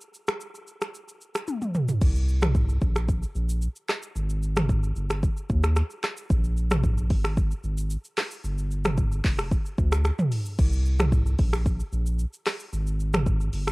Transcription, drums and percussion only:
0.01 shaker medium
0.14 shaker soft
0.28 finger snap medium
0.28 cross-stick loud
0.28 shaker medium
0.41 shaker medium
0.55 shaker medium
0.67 shaker soft
0.82 finger snap medium
0.82 cross-stick medium
0.82 shaker medium
0.95 shaker medium
1.09 shaker medium
1.21 shaker soft
1.35 finger snap medium
1.35 cross-stick medium
1.35 shaker loud
1.48 high tom medium
1.48 shaker medium
1.62 mid tom medium
1.62 shaker soft
1.75 mid tom medium
1.75 shaker medium
1.88 floor tom medium
1.88 shaker medium
2.02 kick loud
2.02 crash medium
2.02 shaker medium
2.15 shaker medium
2.28 shaker medium
2.42 finger snap loud
2.42 cross-stick loud
2.42 mid tom loud
2.42 shaker medium
2.55 kick medium
2.55 shaker medium
2.69 shaker medium
2.81 kick medium
2.81 shaker soft
2.96 finger snap medium
2.96 cross-stick medium
2.96 shaker medium
3.09 kick medium
3.09 shaker medium
3.23 shaker medium
3.35 shaker soft
3.49 shaker loud
3.62 shaker medium
3.76 shaker soft
3.89 finger snap medium
3.89 cross-stick loud
3.89 clap medium
3.89 shaker medium
4.03 shaker medium
4.16 shaker medium
4.30 shaker medium
4.43 shaker medium
4.56 finger snap medium
4.56 cross-stick loud
4.56 mid tom loud
4.56 shaker medium
4.69 kick medium
4.69 shaker medium
4.83 shaker medium
4.96 shaker soft
5.10 finger snap medium
5.10 cross-stick medium
5.10 shaker medium
5.23 kick medium
5.23 shaker medium
5.37 shaker medium
5.50 kick medium
5.50 shaker soft
5.63 finger snap medium
5.63 cross-stick loud
5.63 shaker loud
5.76 finger snap medium
5.76 cross-stick medium
5.76 shaker medium
5.90 shaker soft
6.03 finger snap medium
6.03 cross-stick medium
6.03 clap loud
6.03 shaker medium
6.17 shaker medium
6.30 kick loud
6.30 shaker medium
6.44 shaker medium
6.57 shaker medium
6.71 finger snap medium
6.71 cross-stick loud
6.71 mid tom loud
6.71 shaker medium
6.83 kick medium
6.83 shaker medium
6.98 shaker medium
7.10 kick medium
7.10 open hi-hat medium
7.10 shaker soft
7.24 finger snap medium
7.24 cross-stick medium
7.24 shaker medium
7.37 kick medium
7.37 shaker medium
7.51 shaker medium
7.64 shaker soft
7.78 shaker loud
7.90 shaker medium
8.05 shaker soft
8.17 finger snap medium
8.17 cross-stick loud
8.17 clap medium
8.17 open hi-hat medium
8.17 shaker medium
8.31 shaker medium
8.44 shaker medium
8.58 shaker medium
8.71 shaker medium
8.85 finger snap medium
8.85 cross-stick loud
8.85 mid tom loud
8.85 shaker medium
8.98 kick medium
8.98 shaker medium
9.12 shaker medium
9.24 kick loud
9.24 clap medium
9.24 open hi-hat medium
9.24 shaker soft
9.39 finger snap medium
9.39 cross-stick medium
9.39 shaker medium
9.52 kick medium
9.52 shaker medium
9.66 shaker medium
9.78 kick medium
9.78 shaker soft
9.92 finger snap medium
9.92 cross-stick loud
9.92 shaker loud
10.05 finger snap medium
10.05 cross-stick medium
10.05 shaker medium
10.19 mid tom loud
10.19 shaker soft
10.32 open hi-hat medium
10.32 shaker medium
10.46 shaker medium
10.59 kick loud
10.59 crash loud
10.59 shaker medium
10.73 shaker medium
10.86 shaker medium
10.99 finger snap medium
10.99 cross-stick loud
10.99 mid tom loud
10.99 shaker medium
11.12 kick medium
11.12 shaker medium
11.26 shaker medium
11.39 kick medium
11.39 open hi-hat medium
11.39 shaker soft
11.53 finger snap medium
11.53 cross-stick medium
11.53 shaker medium
11.66 kick medium
11.66 shaker medium
11.80 shaker medium
11.93 shaker soft
12.06 shaker loud
12.19 shaker medium
12.33 shaker soft
12.46 finger snap medium
12.46 cross-stick loud
12.46 clap loud
12.46 open hi-hat medium
12.46 shaker medium
12.60 shaker medium
12.73 shaker medium
12.87 shaker medium
13.00 shaker medium
13.14 finger snap loud
13.14 cross-stick loud
13.14 mid tom loud
13.14 shaker medium
13.26 kick medium
13.26 shaker medium
13.41 shaker medium
13.53 open hi-hat medium
13.53 shaker soft
13.67 finger snap medium
13.67 cross-stick medium
13.67 shaker medium

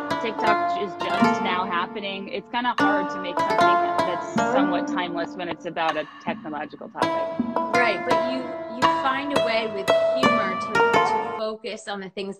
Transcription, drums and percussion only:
1.22 taiko high medium
2.78 taiko rim medium
4.36 taiko high medium
5.89 taiko rim soft
6.28 taiko high soft
7.39 taiko high medium
8.85 taiko rim medium
10.26 taiko high medium

